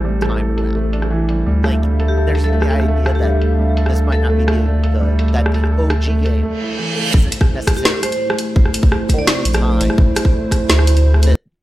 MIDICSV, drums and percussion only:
0, 0, Header, 1, 2, 480
1, 0, Start_track
1, 0, Key_signature, 0, "minor"
1, 0, Tempo, 355030
1, 55, Time_signature, 4, 2, 24, 8
1, 15351, End_track
2, 0, Start_track
2, 0, Title_t, "Drums"
2, 300, Note_on_c, 9, 37, 69
2, 300, Note_on_c, 9, 42, 73
2, 435, Note_off_c, 9, 37, 0
2, 435, Note_off_c, 9, 42, 0
2, 780, Note_on_c, 9, 42, 57
2, 916, Note_off_c, 9, 42, 0
2, 1259, Note_on_c, 9, 42, 72
2, 1383, Note_off_c, 9, 42, 0
2, 1383, Note_on_c, 9, 37, 46
2, 1383, Note_on_c, 9, 42, 34
2, 1518, Note_off_c, 9, 37, 0
2, 1518, Note_off_c, 9, 42, 0
2, 1740, Note_on_c, 9, 42, 59
2, 1875, Note_off_c, 9, 42, 0
2, 2219, Note_on_c, 9, 37, 71
2, 2219, Note_on_c, 9, 42, 67
2, 2354, Note_off_c, 9, 37, 0
2, 2354, Note_off_c, 9, 42, 0
2, 2698, Note_on_c, 9, 42, 56
2, 2834, Note_off_c, 9, 42, 0
2, 3177, Note_on_c, 9, 42, 71
2, 3302, Note_off_c, 9, 42, 0
2, 3302, Note_on_c, 9, 42, 33
2, 3437, Note_off_c, 9, 42, 0
2, 3542, Note_on_c, 9, 37, 67
2, 3658, Note_on_c, 9, 42, 55
2, 3677, Note_off_c, 9, 37, 0
2, 3781, Note_on_c, 9, 37, 48
2, 3793, Note_off_c, 9, 42, 0
2, 3917, Note_off_c, 9, 37, 0
2, 4137, Note_on_c, 9, 37, 72
2, 4137, Note_on_c, 9, 42, 67
2, 4272, Note_off_c, 9, 37, 0
2, 4272, Note_off_c, 9, 42, 0
2, 4617, Note_on_c, 9, 42, 54
2, 4752, Note_off_c, 9, 42, 0
2, 5097, Note_on_c, 9, 42, 71
2, 5220, Note_off_c, 9, 42, 0
2, 5220, Note_on_c, 9, 37, 49
2, 5220, Note_on_c, 9, 42, 33
2, 5356, Note_off_c, 9, 37, 0
2, 5356, Note_off_c, 9, 42, 0
2, 5574, Note_on_c, 9, 42, 55
2, 5710, Note_off_c, 9, 42, 0
2, 6055, Note_on_c, 9, 37, 74
2, 6055, Note_on_c, 9, 42, 72
2, 6190, Note_off_c, 9, 37, 0
2, 6190, Note_off_c, 9, 42, 0
2, 6538, Note_on_c, 9, 42, 58
2, 6673, Note_off_c, 9, 42, 0
2, 7016, Note_on_c, 9, 42, 75
2, 7141, Note_off_c, 9, 42, 0
2, 7141, Note_on_c, 9, 42, 34
2, 7276, Note_off_c, 9, 42, 0
2, 7381, Note_on_c, 9, 37, 75
2, 7495, Note_on_c, 9, 42, 56
2, 7516, Note_off_c, 9, 37, 0
2, 7620, Note_on_c, 9, 37, 51
2, 7630, Note_off_c, 9, 42, 0
2, 7755, Note_off_c, 9, 37, 0
2, 7978, Note_on_c, 9, 37, 74
2, 7978, Note_on_c, 9, 42, 77
2, 8113, Note_off_c, 9, 37, 0
2, 8113, Note_off_c, 9, 42, 0
2, 8458, Note_on_c, 9, 42, 61
2, 8594, Note_off_c, 9, 42, 0
2, 9653, Note_on_c, 9, 36, 117
2, 9788, Note_off_c, 9, 36, 0
2, 9898, Note_on_c, 9, 42, 82
2, 10017, Note_on_c, 9, 36, 108
2, 10022, Note_on_c, 9, 37, 56
2, 10033, Note_off_c, 9, 42, 0
2, 10152, Note_off_c, 9, 36, 0
2, 10157, Note_off_c, 9, 37, 0
2, 10372, Note_on_c, 9, 36, 60
2, 10376, Note_on_c, 9, 37, 79
2, 10376, Note_on_c, 9, 42, 68
2, 10507, Note_off_c, 9, 36, 0
2, 10511, Note_off_c, 9, 37, 0
2, 10511, Note_off_c, 9, 42, 0
2, 10617, Note_on_c, 9, 38, 116
2, 10752, Note_off_c, 9, 38, 0
2, 10856, Note_on_c, 9, 37, 56
2, 10856, Note_on_c, 9, 42, 84
2, 10982, Note_off_c, 9, 42, 0
2, 10982, Note_on_c, 9, 42, 41
2, 10991, Note_off_c, 9, 37, 0
2, 11117, Note_off_c, 9, 42, 0
2, 11221, Note_on_c, 9, 37, 81
2, 11337, Note_on_c, 9, 42, 66
2, 11356, Note_off_c, 9, 37, 0
2, 11472, Note_off_c, 9, 42, 0
2, 11573, Note_on_c, 9, 36, 121
2, 11702, Note_on_c, 9, 37, 52
2, 11708, Note_off_c, 9, 36, 0
2, 11819, Note_on_c, 9, 42, 83
2, 11837, Note_off_c, 9, 37, 0
2, 11937, Note_on_c, 9, 36, 112
2, 11954, Note_off_c, 9, 42, 0
2, 12059, Note_on_c, 9, 37, 81
2, 12072, Note_off_c, 9, 36, 0
2, 12194, Note_off_c, 9, 37, 0
2, 12293, Note_on_c, 9, 36, 62
2, 12298, Note_on_c, 9, 42, 67
2, 12428, Note_off_c, 9, 36, 0
2, 12433, Note_off_c, 9, 42, 0
2, 12539, Note_on_c, 9, 37, 53
2, 12539, Note_on_c, 9, 38, 124
2, 12674, Note_off_c, 9, 37, 0
2, 12674, Note_off_c, 9, 38, 0
2, 12780, Note_on_c, 9, 42, 85
2, 12905, Note_off_c, 9, 42, 0
2, 12905, Note_on_c, 9, 37, 84
2, 12905, Note_on_c, 9, 42, 39
2, 13040, Note_off_c, 9, 37, 0
2, 13040, Note_off_c, 9, 42, 0
2, 13259, Note_on_c, 9, 42, 68
2, 13384, Note_on_c, 9, 37, 56
2, 13395, Note_off_c, 9, 42, 0
2, 13494, Note_on_c, 9, 36, 127
2, 13519, Note_off_c, 9, 37, 0
2, 13629, Note_off_c, 9, 36, 0
2, 13742, Note_on_c, 9, 37, 78
2, 13742, Note_on_c, 9, 42, 83
2, 13858, Note_on_c, 9, 36, 114
2, 13877, Note_off_c, 9, 37, 0
2, 13877, Note_off_c, 9, 42, 0
2, 13993, Note_off_c, 9, 36, 0
2, 14215, Note_on_c, 9, 36, 64
2, 14223, Note_on_c, 9, 37, 50
2, 14223, Note_on_c, 9, 42, 64
2, 14350, Note_off_c, 9, 36, 0
2, 14358, Note_off_c, 9, 37, 0
2, 14358, Note_off_c, 9, 42, 0
2, 14461, Note_on_c, 9, 38, 124
2, 14586, Note_on_c, 9, 37, 79
2, 14596, Note_off_c, 9, 38, 0
2, 14701, Note_on_c, 9, 42, 84
2, 14721, Note_off_c, 9, 37, 0
2, 14828, Note_off_c, 9, 42, 0
2, 14828, Note_on_c, 9, 42, 39
2, 14963, Note_off_c, 9, 42, 0
2, 15065, Note_on_c, 9, 37, 52
2, 15180, Note_on_c, 9, 42, 68
2, 15200, Note_off_c, 9, 37, 0
2, 15315, Note_off_c, 9, 42, 0
2, 15351, End_track
0, 0, End_of_file